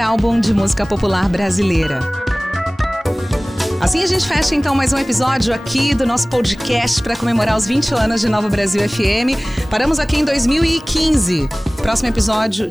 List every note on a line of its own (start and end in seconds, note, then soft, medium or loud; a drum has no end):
0.05 0.13 B3 medium
0.05 closed hi-hat medium
0.18 0.28 G#1 medium
0.18 0.29 G#2 medium
0.18 kick loud
0.18 snare loud
0.18 closed hi-hat medium
0.31 0.43 G#3 medium
0.31 closed hi-hat soft
0.44 0.54 G#2 loud
0.44 0.49 A#3 medium
0.44 snare medium
0.44 closed hi-hat medium
0.57 0.67 G#2 medium
0.57 0.65 G#4 medium
0.57 snare medium
0.57 closed hi-hat medium
0.70 0.80 F#1 medium
0.70 0.82 F#3 medium
0.70 kick loud
0.70 closed hi-hat medium
0.83 0.91 C#4 medium
0.83 closed hi-hat medium
0.96 1.06 F#2 medium
0.96 1.01 F#4 medium
0.96 closed hi-hat medium
1.09 1.19 F#2 medium
1.09 1.17 A#3 loud
1.09 closed hi-hat medium
1.23 1.32 F#1 medium
1.23 1.34 F#2 medium
1.23 kick loud
1.23 snare loud
1.23 closed hi-hat medium
1.36 1.47 F#3 loud
1.36 closed hi-hat soft
1.49 1.58 F#2 medium
1.49 1.53 G#3 medium
1.49 closed hi-hat medium
1.61 1.71 F#2 loud
1.61 1.69 F#4 medium
1.61 closed hi-hat medium
1.74 1.84 F#1 medium
1.74 1.86 F#3 medium
1.74 kick loud
1.74 closed hi-hat medium
1.88 1.95 C#4 medium
1.88 closed hi-hat medium
2.01 2.20 F#2 medium
2.01 2.05 F#4 medium
2.01 closed hi-hat medium
2.13 2.21 A#3 loud
2.13 closed hi-hat medium
2.27 2.37 F#1 medium
2.27 2.38 F#2 medium
2.27 kick loud
2.27 snare loud
2.27 closed hi-hat medium
2.40 2.51 F#3 medium
2.40 closed hi-hat medium
2.53 2.62 F#2 medium
2.53 2.58 G#3 medium
2.53 closed hi-hat medium
2.66 2.75 F#2 medium
2.66 2.74 F#4 medium
2.66 closed hi-hat medium
2.79 2.88 F#1 loud
2.79 2.90 F#3 medium
2.79 kick loud
2.79 closed hi-hat medium
2.92 3.00 C#4 medium
2.92 closed hi-hat medium
3.05 3.15 F#2 loud
3.05 3.10 F#4 medium
3.05 closed hi-hat soft
3.18 3.28 F#2 medium
3.18 3.26 A#3 loud
3.18 closed hi-hat medium
3.31 3.40 F#1 medium
3.31 3.43 F#2 medium
3.31 kick loud
3.31 snare loud
3.31 closed hi-hat medium
3.44 3.56 F#3 loud
3.44 closed hi-hat medium
3.57 3.67 F#2 medium
3.57 3.62 G#3 medium
3.57 closed hi-hat medium
3.70 3.80 F#2 loud
3.70 3.78 F#4 medium
3.70 closed hi-hat medium
3.83 3.93 F#1 medium
3.83 3.95 F#3 medium
3.83 kick loud
3.83 closed hi-hat medium
3.96 4.04 C#4 medium
3.96 closed hi-hat medium
4.09 4.28 F#2 medium
4.09 4.14 F#4 medium
4.09 closed hi-hat medium
4.23 4.30 A#3 loud
4.23 closed hi-hat soft
4.35 4.54 F#1 medium
4.35 4.47 F#2 medium
4.35 kick loud
4.35 snare loud
4.35 closed hi-hat medium
4.49 4.60 F#3 loud
4.49 closed hi-hat medium
4.62 4.71 F#2 medium
4.62 4.66 G#3 medium
4.62 closed hi-hat medium
4.75 4.84 F#2 medium
4.75 4.82 F#4 medium
4.75 closed hi-hat medium
4.87 4.97 A#1 loud
4.87 4.99 A#3 medium
4.87 kick loud
4.87 closed hi-hat medium
5.01 5.08 F4 medium
5.01 closed hi-hat medium
5.13 5.23 A#2 medium
5.13 5.18 A#4 medium
5.13 closed hi-hat soft
5.27 5.36 A#2 medium
5.27 5.34 D4 loud
5.27 closed hi-hat medium
5.40 5.49 A#1 medium
5.40 5.51 A#2 medium
5.40 kick loud
5.40 snare loud
5.40 closed hi-hat loud
5.53 5.64 A#3 loud
5.53 closed hi-hat medium
5.66 5.75 A#2 medium
5.66 5.71 A#3 medium
5.66 closed hi-hat medium
5.79 5.88 A#2 loud
5.79 5.87 A#4 medium
5.79 closed hi-hat soft
5.92 6.01 A#1 medium
5.92 6.03 A#3 medium
5.92 kick loud
5.92 closed hi-hat medium
6.05 6.13 F4 medium
6.05 closed hi-hat medium
6.18 6.37 A#2 medium
6.18 6.23 A#4 medium
6.18 closed hi-hat medium
6.31 6.39 D4 loud
6.31 closed hi-hat medium
6.44 6.54 A#1 medium
6.44 6.56 A#2 medium
6.44 kick loud
6.44 snare loud
6.44 closed hi-hat medium
6.58 6.69 A#3 medium
6.58 closed hi-hat soft
6.70 6.80 A#2 medium
6.70 6.75 A#3 medium
6.70 closed hi-hat medium
6.83 6.93 A#2 medium
6.83 6.91 A#4 medium
6.83 closed hi-hat medium
6.97 7.06 A#1 medium
6.97 7.08 A#3 medium
6.97 kick loud
6.97 closed hi-hat medium
7.09 7.17 F4 medium
7.09 closed hi-hat medium
7.23 7.32 A#2 loud
7.23 7.27 A#4 medium
7.23 closed hi-hat medium
7.35 7.45 A#2 medium
7.35 7.43 D4 loud
7.35 closed hi-hat medium
7.49 7.58 A#1 medium
7.49 7.60 A#2 medium
7.49 kick loud
7.49 snare loud
7.49 closed hi-hat medium
7.62 7.73 A#3 loud
7.62 closed hi-hat soft
7.75 7.84 A#2 medium
7.75 7.79 A#3 medium
7.75 closed hi-hat medium
7.88 7.97 A#2 loud
7.88 7.95 A#4 medium
7.88 closed hi-hat medium
8.01 8.10 A#1 loud
8.01 8.12 A#3 medium
8.01 kick loud
8.01 closed hi-hat medium
8.14 8.22 F4 medium
8.14 closed hi-hat soft
8.26 8.36 A#2 medium
8.26 8.35 F4 medium
8.26 closed hi-hat medium
8.40 8.48 A#3 loud
8.40 closed hi-hat medium
8.53 8.63 A#1 medium
8.53 8.58 A#3 medium
8.53 kick loud
8.53 snare loud
8.53 closed hi-hat medium
8.66 8.74 F4 medium
8.66 closed hi-hat soft
8.78 8.89 A#2 medium
8.78 8.87 A#3 medium
8.78 closed hi-hat medium
8.92 9.02 A#2 medium
8.92 9.04 A#3 medium
8.92 closed hi-hat soft
9.05 9.14 D#2 loud
9.05 9.17 D#3 medium
9.05 kick loud
9.05 closed hi-hat medium
9.19 9.26 A#3 medium
9.19 closed hi-hat soft
9.31 9.41 D#1 loud
9.31 9.36 D#4 medium
9.31 closed hi-hat soft
9.44 9.54 D#1 medium
9.44 9.52 F#3 loud
9.44 closed hi-hat medium
9.57 9.67 D#2 medium
9.57 9.69 D#3 medium
9.57 kick loud
9.57 snare loud
9.57 closed hi-hat loud
9.71 9.82 D#3 medium
9.71 closed hi-hat medium
9.84 9.93 D#1 medium
9.84 9.88 F3 medium
9.84 closed hi-hat medium
9.97 10.06 D#1 loud
9.97 10.04 D#4 medium
9.97 closed hi-hat medium
10.09 10.19 D#2 medium
10.09 10.21 D#3 medium
10.09 kick loud
10.09 closed hi-hat medium
10.23 10.30 A#3 medium
10.23 closed hi-hat medium
10.36 10.54 D#1 medium
10.36 10.40 D#4 medium
10.36 closed hi-hat medium
10.49 10.56 F#3 loud
10.49 closed hi-hat medium
10.61 10.71 D#2 medium
10.61 10.73 D#3 medium
10.61 kick loud
10.61 snare loud
10.61 closed hi-hat medium
10.75 10.86 D#3 loud
10.75 closed hi-hat medium
10.88 10.97 D#1 medium
10.88 10.92 F3 medium
10.88 closed hi-hat medium
11.00 11.10 D#1 medium
11.00 11.08 D#4 medium
11.00 closed hi-hat medium
11.14 11.23 D#2 loud
11.14 11.25 D#3 medium
11.14 kick loud
11.14 closed hi-hat loud
11.27 11.35 A#3 medium
11.27 closed hi-hat medium
11.40 11.49 D#1 loud
11.40 11.45 D#4 medium
11.40 closed hi-hat medium
11.53 11.62 D#1 medium
11.53 11.61 F#3 loud
11.53 closed hi-hat medium
11.66 11.76 D#2 medium
11.66 11.77 D#3 medium
11.66 kick loud
11.66 snare loud
11.66 closed hi-hat medium
11.79 11.90 D#3 loud
11.79 closed hi-hat medium
11.92 12.02 D#1 medium
11.92 11.97 F3 medium
11.92 closed hi-hat medium
12.05 12.15 D#1 loud
12.05 12.13 D#4 medium
12.05 closed hi-hat soft
12.18 12.28 D#2 medium
12.18 12.30 D#3 medium
12.18 kick loud
12.18 closed hi-hat loud
12.31 12.39 A#3 medium
12.31 closed hi-hat medium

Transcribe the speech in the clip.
Álbum de Música Popular Brasileira. Assim a gente fecha então mais um episódio aqui do nosso podcast para comemorar os 20 anos de Nova Brasil FM. Paramos aqui em 2015. Próximo episódio